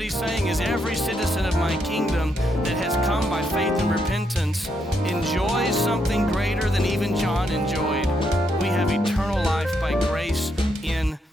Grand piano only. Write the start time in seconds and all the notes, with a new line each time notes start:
0.66 D#3 A#3 C4 D4 G4
1.96 D#3 A3 C4 D4 G4
2.54 F3 A#3 C4 D4 A4
3.66 F3 G#3 C4 D#4 G4
5.64 G#3 A#3 C4 C#4 F4
6.78 G#3 A#3 C4 D#4 G4
8.75 D#3 G3 B3 D4 F4
9.88 G3 A3 A#3 D4 F4
10.28 G3 A#3 C#4 D#4 F4